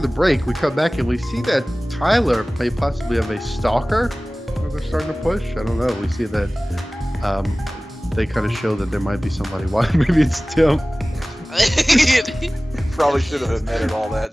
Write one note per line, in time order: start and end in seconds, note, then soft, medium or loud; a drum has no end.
0.00 0.45 F1 medium
0.00 2.53 G#3 medium
0.00 2.52 C4 medium
0.00 0.75 D#4 medium
0.00 3.29 F4 medium
0.00 2.52 G4 medium
0.00 3.19 A#4 medium
0.00 0.78 D#5 medium
0.00 kick medium
0.00 closed hi-hat soft
0.00 shaker medium
0.11 closed hi-hat medium
0.11 shaker medium
0.25 shaker soft
0.34 kick loud
0.34 open hi-hat loud
0.48 0.55 F1 medium
0.48 0.56 G#5 medium
0.48 closed hi-hat medium
0.48 shaker medium
0.56 clap loud
0.56 shaker medium
0.70 closed hi-hat medium
0.70 shaker soft
0.78 2.54 D4 medium
0.78 open hi-hat loud
0.93 1.00 A#1 medium
0.93 finger snap soft
0.93 closed hi-hat soft
0.93 shaker medium
1.01 1.34 A#1 loud
1.01 kick loud
1.01 closed hi-hat medium
1.15 open hi-hat medium
1.15 shaker soft
1.21 2.56 D5 medium
1.21 1.59 C6 medium
1.21 finger snap medium
1.21 open hi-hat loud
1.36 1.44 A#2 loud
1.36 closed hi-hat medium
1.36 shaker medium
1.45 clap loud
1.45 shaker medium
1.59 closed hi-hat medium
1.59 shaker soft
1.67 2.23 A#1 medium
1.67 open hi-hat loud
1.81 closed hi-hat soft
1.81 shaker medium
1.90 closed hi-hat medium
1.90 shaker medium
2.04 shaker soft
2.12 finger snap soft
2.12 kick loud
2.12 open hi-hat loud
2.25 2.33 A#1 medium
2.25 closed hi-hat medium
2.25 shaker medium
2.34 clap loud
2.34 shaker medium
2.48 kick loud
2.48 closed hi-hat medium
2.48 shaker soft
2.56 4.32 A#3 medium
2.56 4.32 C#4 medium
2.56 5.17 D#4 medium
2.56 4.32 F4 medium
2.56 4.32 G#4 medium
2.56 finger snap medium
2.56 open hi-hat loud
2.65 4.34 G#4 medium
2.70 2.77 D#1 medium
2.70 closed hi-hat soft
2.70 shaker medium
2.77 3.12 D#1 loud
2.77 kick loud
2.77 closed hi-hat medium
2.77 shaker medium
2.92 shaker soft
3.01 3.15 F5 medium
3.01 finger snap medium
3.01 open hi-hat loud
3.14 3.22 D#2 loud
3.14 closed hi-hat medium
3.14 shaker medium
3.22 clap loud
3.22 shaker medium
3.34 4.34 C#5 medium
3.34 3.45 G#5 medium
3.34 closed hi-hat medium
3.34 shaker soft
3.45 4.01 D#1 medium
3.45 open hi-hat loud
3.59 kick medium
3.59 closed hi-hat soft
3.59 shaker medium
3.67 3.76 F5 medium
3.67 closed hi-hat medium
3.67 shaker medium
3.81 3.86 F5 medium
3.81 shaker soft
3.89 kick loud
3.89 open hi-hat loud
4.03 4.11 D#1 medium
4.03 closed hi-hat medium
4.03 shaker medium
4.11 clap loud
4.11 shaker medium
4.26 closed hi-hat medium
4.26 shaker soft
4.34 6.32 A#3 medium
4.34 6.32 C4 medium
4.34 6.32 D#4 medium
4.34 6.34 F4 medium
4.34 6.32 G4 medium
4.34 open hi-hat loud
4.45 4.55 D#1 medium
4.45 6.34 A#4 medium
4.45 4.53 C5 medium
4.45 finger snap soft
4.45 shaker medium
4.55 4.90 D#1 loud
4.55 4.65 C5 medium
4.55 kick loud
4.55 closed hi-hat medium
4.55 shaker medium
4.70 open hi-hat medium
4.70 shaker soft
4.77 6.34 D#5 medium
4.77 finger snap medium
4.77 open hi-hat loud
4.92 5.00 D#2 loud
4.92 4.98 D#5 medium
4.92 closed hi-hat medium
4.92 shaker medium
5.00 5.10 D#5 medium
5.00 clap loud
5.00 shaker medium
5.15 closed hi-hat medium
5.15 shaker soft
5.23 5.67 D#1 medium
5.23 open hi-hat loud
5.36 closed hi-hat soft
5.36 shaker medium
5.44 closed hi-hat medium
5.44 shaker medium
5.59 shaker soft
5.67 5.80 G1 medium
5.67 finger snap medium
5.67 kick loud
5.67 open hi-hat loud
5.81 closed hi-hat medium
5.81 shaker medium
5.89 clap loud
5.89 shaker medium
6.03 6.11 D#2 loud
6.03 kick loud
6.03 closed hi-hat medium
6.03 shaker soft
6.12 finger snap medium
6.12 open hi-hat loud
6.26 closed hi-hat soft
6.26 shaker medium
6.34 6.68 F1 loud
6.34 9.64 G#3 medium
6.34 7.88 C4 medium
6.34 7.88 D#4 medium
6.34 7.88 G4 medium
6.34 kick loud
6.34 closed hi-hat medium
6.34 crash loud
6.34 shaker medium
6.48 shaker soft
6.56 6.70 F5 medium
6.56 open hi-hat loud
6.70 6.77 F2 loud
6.70 closed hi-hat medium
6.70 shaker medium
6.78 clap loud
6.92 7.01 G#5 medium
6.92 finger snap medium
6.92 closed hi-hat medium
6.92 shaker soft
7.01 7.56 F1 medium
7.01 open hi-hat loud
7.15 finger snap medium
7.15 kick medium
7.15 closed hi-hat soft
7.15 shaker medium
7.23 closed hi-hat medium
7.23 shaker medium
7.37 shaker soft
7.45 finger snap medium
7.45 kick loud
7.45 open hi-hat loud
7.59 7.66 F1 medium
7.59 7.67 G#5 medium
7.59 closed hi-hat medium
7.59 shaker medium
7.67 clap loud
7.67 shaker medium
7.81 closed hi-hat medium
7.81 shaker soft
7.89 9.66 C4 medium
7.89 9.66 D4 medium
7.89 9.65 G4 medium
7.89 open hi-hat loud
8.03 8.11 A#1 medium
8.03 closed hi-hat soft
8.03 shaker medium
8.12 8.45 A#1 loud
8.12 kick loud
8.12 closed hi-hat medium
8.12 shaker medium
8.26 open hi-hat medium
8.26 shaker soft
8.34 8.70 C6 medium
8.34 open hi-hat loud
8.48 8.55 A#2 loud
8.48 closed hi-hat medium
8.48 shaker medium
8.56 clap loud
8.56 shaker medium
8.70 finger snap medium
8.70 closed hi-hat medium
8.70 shaker soft
8.78 9.34 A#1 medium
8.78 open hi-hat loud
8.92 finger snap medium
8.92 closed hi-hat soft
8.92 shaker medium
9.00 closed hi-hat medium
9.00 shaker medium
9.15 shaker soft
9.23 finger snap medium
9.23 kick loud
9.23 open hi-hat loud
9.37 9.44 A#1 medium
9.37 closed hi-hat medium
9.37 shaker medium
9.45 clap loud
9.45 shaker medium
9.59 kick loud
9.59 closed hi-hat medium
9.59 shaker soft
9.67 13.41 A#3 medium
9.67 11.43 C#4 medium
9.67 11.43 F4 medium
9.67 11.43 G#4 medium
9.67 open hi-hat loud
9.81 9.88 D#1 medium
9.81 closed hi-hat soft
9.81 shaker medium
9.90 10.23 D#1 loud
9.90 kick loud
9.90 closed hi-hat medium
9.90 shaker medium
10.04 shaker soft
10.12 10.26 F5 medium
10.12 open hi-hat loud
10.26 10.33 D#2 loud
10.26 closed hi-hat medium
10.26 shaker medium
10.34 clap loud
10.34 shaker medium
10.48 10.56 G#5 medium
10.48 finger snap medium
10.48 closed hi-hat medium
10.48 shaker soft
10.56 11.12 D#1 medium
10.56 open hi-hat loud
10.70 finger snap medium
10.70 kick medium
10.70 closed hi-hat soft
10.70 shaker medium
10.78 10.87 F5 medium
10.78 closed hi-hat medium
10.78 shaker medium
10.93 10.98 F5 medium
10.93 shaker soft
11.01 finger snap medium
11.01 kick loud
11.01 open hi-hat loud
11.15 11.22 D#1 medium
11.15 closed hi-hat medium
11.15 shaker medium
11.23 clap loud
11.23 shaker medium
11.37 closed hi-hat medium
11.37 shaker soft
11.45 13.43 C4 medium
11.45 14.25 D#4 medium
11.45 14.25 G4 medium
11.45 open hi-hat loud
11.59 11.66 D#1 medium
11.59 11.64 C5 medium
11.59 closed hi-hat soft
11.59 shaker medium
11.67 12.01 D#1 loud
11.67 11.76 C5 medium
11.67 kick loud
11.67 closed hi-hat medium
11.67 shaker medium
11.81 open hi-hat medium
11.81 shaker soft
11.89 open hi-hat loud
12.03 12.11 D#2 loud
12.03 12.09 D#5 medium
12.03 closed hi-hat medium
12.03 shaker medium
12.12 12.21 D#5 medium
12.12 clap loud
12.12 shaker medium
12.26 finger snap medium
12.26 closed hi-hat medium
12.26 shaker soft
12.34 12.78 D#1 medium
12.34 open hi-hat loud
12.48 finger snap medium
12.48 closed hi-hat soft
12.48 shaker medium
12.56 closed hi-hat medium
12.56 shaker medium
12.71 shaker soft
12.78 12.91 G1 medium
12.78 finger snap medium
12.78 kick loud
12.78 open hi-hat loud
12.92 closed hi-hat medium
12.92 shaker medium
13.01 clap loud
13.01 shaker medium
13.14 13.22 D#2 loud
13.14 kick loud
13.14 closed hi-hat medium
13.14 shaker soft
13.23 open hi-hat loud
13.37 closed hi-hat soft
13.37 shaker medium
13.45 13.79 F1 loud
13.45 14.25 G#3 medium
13.45 14.25 C4 medium
13.45 kick loud
13.45 closed hi-hat medium
13.45 shaker medium
13.60 shaker soft
13.67 13.82 F5 loud
13.67 open hi-hat loud
13.81 13.88 F2 loud
13.81 closed hi-hat medium
13.81 shaker medium
13.89 clap loud
13.89 shaker medium
14.04 14.12 G#5 medium
14.04 finger snap medium
14.04 closed hi-hat medium
14.04 shaker soft
14.12 14.25 F1 medium
14.12 open hi-hat loud